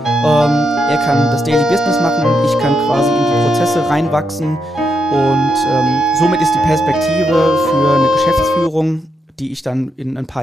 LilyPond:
<<
  \new Staff \with { instrumentName = "Harmonica" } { \time 12/8 \key bes \major \tempo 4. = 55 aes''8 f''4. f''4 c''8 aes'8 f'2 | r8 aes''2. ees''8 c''8 c''4. | }
  \new Staff \with { instrumentName = "Steel-string acoustic guitar" } { \time 12/8 \key bes \major << { bes8 d'8 aes'4 bes'8 d'4 d'8 d'2 | r8 ees'8 f'4 a'8 ees'4 ees'8 f'4 a'8 ees'8 | } \\ { bes,4. bes,4. bes,4. bes,8 aes,8 g,8 | f,4. f,4. f,4. f,4. | } >> }
>>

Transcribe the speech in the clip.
Ähm, er kann das Daily Business machen, ich kann quasi in die Prozesse reinwachsen und ähm, somit ist die Perspektive für eine Geschäftsführung, die ich dann in ein paar